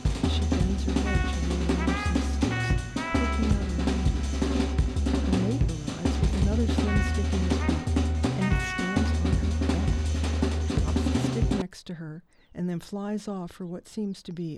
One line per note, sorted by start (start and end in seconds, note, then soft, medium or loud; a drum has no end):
0.05 kick medium
0.05 snare medium
0.05 open hi-hat medium
0.05 tambourine medium
0.10 snare medium
0.10 tambourine medium
0.15 snare loud
0.15 snare soft
0.15 tambourine medium
0.23 0.58 D#2 loud
0.23 snare loud
0.23 open hi-hat medium
0.23 tambourine medium
0.33 snare loud
0.33 closed hi-hat soft
0.42 snare medium
0.42 open hi-hat medium
0.42 tambourine medium
0.51 snare loud
0.51 open hi-hat medium
0.60 1.95 C#2 loud
0.60 kick loud
0.60 open hi-hat medium
0.60 tambourine medium
0.69 snare soft
0.78 open hi-hat medium
0.78 tambourine medium
0.88 snare medium
0.96 snare loud
0.96 open hi-hat loud
0.96 tambourine medium
1.06 1.28 F#4 medium
1.06 snare soft
1.15 kick medium
1.15 open hi-hat medium
1.15 tambourine medium
1.24 snare soft
1.33 open hi-hat medium
1.33 tambourine medium
1.42 snare soft
1.50 snare soft
1.50 snare medium
1.50 open hi-hat medium
1.50 tambourine medium
1.60 snare soft
1.69 snare loud
1.69 open hi-hat medium
1.69 tambourine medium
1.79 1.86 E4 medium
1.79 closed hi-hat soft
1.87 2.09 G#4 medium
1.87 snare loud
1.87 open hi-hat medium
1.87 tambourine medium
1.97 closed hi-hat soft
2.05 2.43 C#2 loud
2.05 open hi-hat medium
2.05 tambourine medium
2.15 snare loud
2.15 closed hi-hat soft
2.15 open hi-hat medium
2.23 closed hi-hat soft
2.23 tambourine medium
2.33 open hi-hat medium
2.41 2.77 A#2 medium
2.41 snare loud
2.41 open hi-hat loud
2.41 tambourine medium
2.51 2.73 F#4 loud
2.51 snare medium
2.60 open hi-hat medium
2.60 tambourine medium
2.70 kick medium
2.78 open hi-hat medium
2.78 tambourine medium
2.96 3.33 E4 loud
2.96 snare medium
2.96 open hi-hat medium
2.96 tambourine medium
3.14 3.49 C#2 loud
3.14 snare loud
3.14 open hi-hat loud
3.14 tambourine medium
3.24 snare loud
3.24 closed hi-hat soft
3.32 snare medium
3.32 open hi-hat medium
3.32 tambourine medium
3.42 snare medium
3.49 4.86 C#2 loud
3.49 kick loud
3.49 open hi-hat loud
3.49 tambourine medium
3.60 snare soft
3.69 open hi-hat medium
3.69 tambourine medium
3.78 snare medium
3.87 snare loud
3.87 open hi-hat loud
3.87 tambourine medium
3.96 snare medium
4.05 kick loud
4.05 open hi-hat medium
4.05 tambourine medium
4.14 snare soft
4.23 open hi-hat loud
4.23 tambourine medium
4.33 snare soft
4.41 snare medium
4.41 open hi-hat medium
4.41 tambourine medium
4.46 snare loud
4.46 open hi-hat medium
4.50 snare medium
4.50 open hi-hat medium
4.54 snare medium
4.54 open hi-hat medium
4.60 snare loud
4.60 open hi-hat medium
4.60 tambourine medium
4.69 closed hi-hat soft
4.78 kick loud
4.78 open hi-hat medium
4.78 tambourine medium
4.88 snare soft
4.96 5.34 C#2 loud
4.96 open hi-hat medium
4.96 tambourine medium
5.06 snare medium
5.06 closed hi-hat soft
5.13 snare loud
5.13 open hi-hat medium
5.13 tambourine medium
5.24 snare soft
5.32 5.68 A#2 medium
5.32 snare loud
5.32 open hi-hat medium
5.32 tambourine medium
5.42 snare medium
5.51 open hi-hat medium
5.51 tambourine medium
5.61 kick medium
5.69 open hi-hat medium
5.69 tambourine medium
5.87 snare soft
5.87 open hi-hat medium
5.87 tambourine medium
6.05 6.40 C#2 loud
6.05 snare loud
6.05 open hi-hat loud
6.05 tambourine medium
6.15 snare loud
6.15 closed hi-hat soft
6.23 kick loud
6.23 snare loud
6.23 open hi-hat medium
6.23 tambourine medium
6.33 snare medium
6.33 snare soft
6.33 tambourine medium
6.37 snare medium
6.37 tambourine medium
6.42 7.77 D#2 loud
6.42 kick loud
6.42 open hi-hat loud
6.42 tambourine medium
6.51 snare soft
6.59 open hi-hat medium
6.59 tambourine medium
6.69 snare medium
6.78 snare loud
6.78 open hi-hat medium
6.78 tambourine medium
6.87 7.09 F#4 medium
6.87 snare soft
6.96 kick loud
6.96 open hi-hat medium
6.96 tambourine medium
7.05 snare soft
7.14 open hi-hat medium
7.14 tambourine medium
7.23 snare soft
7.32 snare medium
7.32 snare soft
7.32 open hi-hat medium
7.32 tambourine medium
7.41 snare soft
7.50 snare loud
7.50 open hi-hat medium
7.50 tambourine medium
7.60 7.67 D#4 medium
7.60 closed hi-hat soft
7.68 snare loud
7.68 open hi-hat medium
7.68 tambourine medium
7.79 closed hi-hat soft
7.87 8.25 D#2 loud
7.87 open hi-hat medium
7.87 tambourine medium
7.96 snare loud
7.96 closed hi-hat soft
7.96 open hi-hat medium
8.05 closed hi-hat soft
8.05 tambourine medium
8.15 open hi-hat medium
8.23 8.58 C3 medium
8.23 snare loud
8.23 open hi-hat medium
8.23 tambourine medium
8.33 snare medium
8.41 8.49 D#4 loud
8.41 open hi-hat medium
8.41 tambourine medium
8.50 9.02 F#4 loud
8.50 kick loud
8.59 open hi-hat loud
8.59 tambourine medium
8.78 snare soft
8.78 open hi-hat medium
8.78 tambourine medium
8.96 9.31 D#2 loud
8.96 snare loud
8.96 open hi-hat medium
8.96 tambourine medium
9.06 snare loud
9.06 closed hi-hat soft
9.14 snare medium
9.14 open hi-hat medium
9.14 tambourine medium
9.25 snare medium
9.33 10.68 D#2 loud
9.33 kick loud
9.33 open hi-hat medium
9.33 tambourine medium
9.43 snare soft
9.51 open hi-hat medium
9.51 tambourine medium
9.61 snare medium
9.69 snare loud
9.69 open hi-hat medium
9.69 tambourine medium
9.79 snare medium
9.87 kick medium
9.87 open hi-hat medium
9.87 tambourine medium
9.97 snare soft
10.05 open hi-hat loud
10.05 tambourine medium
10.14 snare soft
10.23 snare soft
10.23 snare loud
10.23 open hi-hat medium
10.23 tambourine medium
10.33 snare soft
10.42 snare loud
10.42 open hi-hat medium
10.42 tambourine medium
10.51 snare loud
10.51 closed hi-hat soft
10.51 tambourine medium
10.60 snare soft
10.60 open hi-hat medium
10.70 snare medium
10.70 tambourine medium
10.77 11.16 D#2 loud
10.77 kick loud
10.77 open hi-hat medium
10.77 tambourine medium
10.87 snare soft
10.87 closed hi-hat soft
10.96 snare loud
10.96 open hi-hat medium
10.96 tambourine medium
11.06 snare loud
11.06 open hi-hat medium
11.14 11.49 C3 medium
11.14 snare loud
11.14 open hi-hat medium
11.14 tambourine medium
11.23 snare loud
11.23 snare medium
11.23 open hi-hat medium
11.32 open hi-hat medium
11.32 tambourine medium
11.42 kick medium
11.51 snare loud
11.51 open hi-hat medium
11.51 tambourine medium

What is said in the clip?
as she bends her head to rearrange some sticks poking out around her. Her mate arrives with another slim stick in his beak, and he stands on her back drops the stick next to her, and then flies off for what seems to be